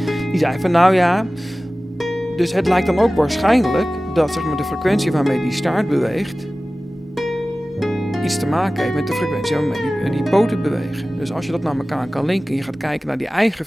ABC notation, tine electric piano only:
X:1
M:4/4
L:1/8
Q:"Swing 16ths" 1/4=93
K:Bbphr
V:1 name="Tine electric piano"
[B,,F,=CDEA]6- [B,,F,CDEA] z | [E,,G,B,DAf]6- [E,,G,B,DAf] [D,G,CE_FA]- | [D,G,CE_FA]6- [D,G,CEFA] z | [A,,G,CDEA]6- [A,,G,CDEA] [B,,F,=CDEA]- |
[B,,F,=CDEA]6- [B,,F,CDEA] z |]